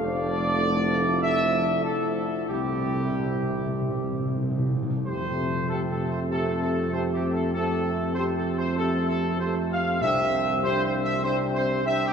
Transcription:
Already playing: A3 F4
0.00 F1 D3 F3 D5
0.59 E4
1.22 E5
1.84 A4
2.48 C2 C3 G3 C4 G4
2.56 C3
2.64 C3
2.72 C3
2.79 C3
2.88 C3
2.95 C3
3.04 C3
3.13 C3
3.19 C3
3.27 C3
3.35 C3
3.42 C3
3.59 C3
3.66 C3
3.74 C3
3.82 C3
3.89 C3
3.97 C3
4.04 C3
4.12 C3
4.20 C3
4.28 C3
4.35 C3
4.43 C3
4.51 C3
4.59 C3
4.66 C3
4.75 C3
4.83 C3
4.90 C3
5.06 F2 C3 A3 C4 G4 C5
5.68 C3 A3 C4 G4 A4
5.91 A4
6.11 C5
6.29 C3 A3 C4 G4 A4
6.63 A4
6.93 C3 A3 C4 G4 C5
7.14 G4
7.33 A4
7.54 C3 A3 C4 G4 A4
8.15 C3 A3 C4 G4 C5
8.38 A4
8.58 C5
8.78 C3 A3 C4 G4 A4
9.09 A4
9.40 C3 A3 C4 G4 C5
9.72 F5
10.01 C2 C3 C4 D4 G4 E5
10.63 C3 C4 D4 G4 C5
10.85 C5
11.04 E5
11.22 C3 C4 D4 G4 C5
11.55 C5
11.85 C3 C4 D4 G4 E5
12.06 G4

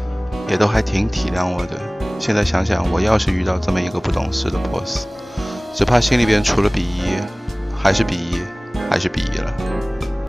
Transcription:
Already playing: B1 B3
0.32 F#3 B3 D#4 F#4, kick, open hi-hat
0.54 closed hi-hat
0.74 B1, kick, closed hi-hat
1.15 A#1 F#3 B3 C#4 D#4 F#4, kick, open hi-hat
1.38 closed hi-hat
1.58 kick, cross-stick, closed hi-hat
2.00 F#3 B3 D#4 F#4, kick, open hi-hat
2.22 closed hi-hat
2.42 D#2 A#3, kick, closed hi-hat
2.84 C#2 F#3 A#3 D#4 F#4, kick, cross-stick, closed hi-hat
3.07 closed hi-hat
3.27 D#2 G#3, kick, cross-stick, closed hi-hat
3.69 F#3 A#3 D#4 F#4, kick, closed hi-hat
3.91 closed hi-hat
4.11 C#2 A#3, kick, closed hi-hat
4.32 muted clean electric guitar stroke
4.52 A#1 F#3 A#3 C#4 D#4 F#4, kick, closed hi-hat
4.74 closed hi-hat
4.95 kick, cross-stick, closed hi-hat
5.37 F#3 A#3 D#4 F#4, kick, open hi-hat
5.59 closed hi-hat
5.80 G#1, kick, closed hi-hat
6.21 F#1 G#3 B3 D#4 G#4, kick, cross-stick, closed hi-hat
6.44 closed hi-hat
6.64 G#1, kick, cross-stick, closed hi-hat
7.06 G#3 B3 D#4 G#4, kick, closed hi-hat
7.28 closed hi-hat
7.48 G#1, kick, closed hi-hat
7.89 F#1 G#3 B3 D#4 G#4, kick, open hi-hat
8.12 closed hi-hat
8.32 kick, cross-stick, closed hi-hat
8.74 G#3 B3 D#4 G#4, kick, open hi-hat
8.96 closed hi-hat
9.16 F#1 C#4, kick, closed hi-hat
9.58 F1 F#3 A#3 C#4 F#4, kick, cross-stick, closed hi-hat
9.81 closed hi-hat
10.01 F#1 C#4, kick, cross-stick, closed hi-hat

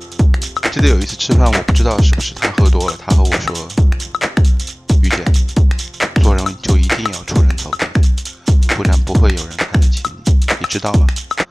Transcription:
0.12 closed hi-hat, shekere
0.19 kick, closed hi-hat, shekere
0.34 finger snap, closed hi-hat
0.42 open hi-hat, shekere
0.56 high woodblock, shekere
0.64 clap, shekere
0.79 finger snap, kick, shekere
0.87 open hi-hat, shekere
1.01 closed hi-hat, shekere
1.09 closed hi-hat, shekere
1.31 kick, open hi-hat, shekere
1.46 closed hi-hat, shekere
1.54 clap, shekere
1.68 finger snap, kick, closed hi-hat, shekere
1.76 open hi-hat, shekere
1.91 closed hi-hat, shekere
1.99 kick, closed hi-hat, shekere
2.13 finger snap, closed hi-hat
2.20 open hi-hat, shekere
2.36 shekere
2.43 clap, shekere
2.58 finger snap, kick, shekere
2.66 open hi-hat, shekere
2.80 closed hi-hat, shekere
2.88 closed hi-hat, high woodblock, shekere
3.10 kick, open hi-hat, shekere
3.25 closed hi-hat, shekere
3.33 clap, shekere
3.48 finger snap, closed hi-hat, high woodblock, shekere
3.55 open hi-hat, shekere
3.70 closed hi-hat, shekere
3.78 kick, closed hi-hat, shekere
3.92 finger snap, closed hi-hat
4.00 open hi-hat, shekere
4.14 high woodblock, shekere
4.22 clap, shekere
4.37 finger snap, kick, shekere
4.45 open hi-hat, shekere
4.60 closed hi-hat, shekere
4.67 closed hi-hat, shekere
4.89 kick, open hi-hat, shekere
5.04 closed hi-hat, shekere
5.12 clap, shekere
5.26 finger snap, kick, closed hi-hat, shekere
5.34 open hi-hat, shekere
5.48 closed hi-hat, shekere
5.57 kick, closed hi-hat, shekere
5.71 finger snap, closed hi-hat
5.79 open hi-hat, shekere
5.93 shekere
6.01 clap, shekere
6.16 finger snap, kick, shekere
6.23 open hi-hat, shekere
6.38 closed hi-hat, shekere
6.46 closed hi-hat, high woodblock, shekere
6.68 kick, open hi-hat, shekere
6.83 closed hi-hat, shekere
6.91 clap, shekere
7.05 finger snap, closed hi-hat, high woodblock, shekere
7.13 open hi-hat, shekere
7.28 closed hi-hat, shekere
7.36 kick, closed hi-hat, shekere
7.50 finger snap, closed hi-hat
7.58 open hi-hat, shekere
7.73 high woodblock, shekere
7.80 clap, shekere
7.95 finger snap, kick, shekere
8.03 open hi-hat, shekere
8.17 closed hi-hat, shekere
8.25 closed hi-hat, shekere
8.47 kick, open hi-hat, shekere
8.62 closed hi-hat, shekere
8.70 clap, shekere
8.85 finger snap, kick, closed hi-hat, shekere
8.93 open hi-hat, shekere
9.07 closed hi-hat, shekere
9.15 kick, closed hi-hat, shekere
9.30 finger snap, closed hi-hat
9.37 open hi-hat, shekere
9.51 shekere
9.59 clap, shekere
9.74 finger snap, kick, shekere
9.82 open hi-hat, shekere
9.97 closed hi-hat, shekere
10.04 closed hi-hat, high woodblock, shekere
10.26 kick, open hi-hat, shekere
10.42 closed hi-hat, shekere
10.49 clap, shekere
10.64 finger snap, closed hi-hat, high woodblock, shekere
10.72 open hi-hat, shekere
10.86 closed hi-hat, shekere
10.94 kick, closed hi-hat, shekere
11.09 finger snap, closed hi-hat, shekere
11.16 open hi-hat, shekere
11.30 high woodblock, shekere
11.39 clap, shekere

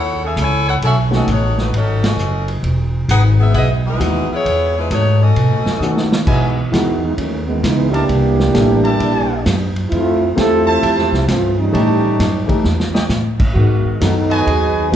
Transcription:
Already playing: D#2 E4 A4 C#5 F#5
0.24 C#4 G#4 A4 E5
0.36 C#2 E4, kick, hi-hat pedal, ride
0.41 A4 C#5 G#5
0.68 E4 A4 C#5 F#5
0.82 B1 C#4 F#4 A4 E5, kick, ride
1.10 D#3 A3 B3 C#4 F#4 A4 D#5, snare
1.15 C#4
1.27 A1, kick, hi-hat pedal, ride
1.31 A3 D#4 F#4 C#5
1.58 A3 D#4 F#4 B4, snare
1.72 G#1 F#3 C#4 D#4 A4, kick, ride
2.03 C#4 F#4 A4 D#5, snare, ride
2.17 F#1, hi-hat pedal
2.48 ride
2.63 E1, kick, ride
3.08 G#1 D#4 G#4 B4 F#5, kick, hi-hat pedal, ride
3.40 B3 D#4 G#4 E5
3.54 B1 B3 E4 G#4 D#5, kick, ride
3.86 G#3 D#4 E4 B4
3.98 D#2 E3 G#3 B3 D#4 F#4, kick, hi-hat pedal, ride
4.30 B3 E4 G#4 C#5, muted upright bass stroke
4.45 E2, kick, ride
4.77 G#3 D#4 E4 B4
4.91 G#2 A3 D#4 F#4 C#5, kick, hi-hat pedal, ride
5.21 C#4 F#4 A4 D#5
5.36 B2, kick, ride
5.51 A2
5.65 F#2, snare
5.80 D#3 A3 B3 C#4 F#4, hi-hat pedal
5.97 snare
6.12 snare
6.26 B2 E3 G#3 B3 D#4 E4 F#4 B4 D#5 G#5, kick, crash
6.71 E2 D#3 E3 G#3 B3 D#4 E4 F#4, kick, snare, hi-hat pedal, ride
7.01 E3 G#3 B3 D#4
7.17 D#2 D#3 F#3 A3 C#4, kick, ride
7.47 D#3 E3 G#3 B3
7.62 C#2 E3 G#3 B3 D#4, kick, snare, hi-hat pedal, ride
7.91 E3 A#3 D4 E4 G4 A#4 D5 A5, ride
8.09 C2, kick, ride
8.39 snare
8.53 A1 G3 A#3 D4 E4 A4, kick, snare, hi-hat pedal, ride
8.84 E4 D5 A5, ride
9.00 A#1, kick, ride
9.46 F#2, kick, snare, hi-hat pedal, ride
9.76 ride
9.90 F2 A3 C4 E4 F4, kick, ride
10.35 E2 A3 C4 E4 F4 G4 A4, kick, snare, hi-hat pedal, ride
10.66 C5 E5 A5
10.83 F2 F3 C4 E4 G4, kick, ride
10.97 E2, snare
11.12 C2, snare
11.28 G2 E3 A3 C4 F4, kick, snare, hi-hat pedal, ride
11.59 G3 A3 C#4 D#4
11.71 A2 E3 A3 C#4 D#4 G4 C#5 D#5 A5, kick, ride
12.19 F#2, kick, snare, hi-hat pedal, ride
12.46 E3 A3 C#4 D#4 G4, kick, ride
12.64 E2, snare
12.80 snare
12.94 G4 C#5 D#5 G5, snare
13.09 A2, snare, hi-hat pedal
13.39 kick, crash
13.54 G#2 D#3 G#3 B3 F#4, kick
13.85 muted upright bass stroke
14.00 F#2 D#3 F#3 B3 D#4 F#4 A4, kick, snare, hi-hat pedal, ride
14.30 F#4 B4 D#5 G#5, ride
14.46 D#2 F#3 B3 D#4 G#4, kick, ride
14.91 G#3 D#4 F#4 B4

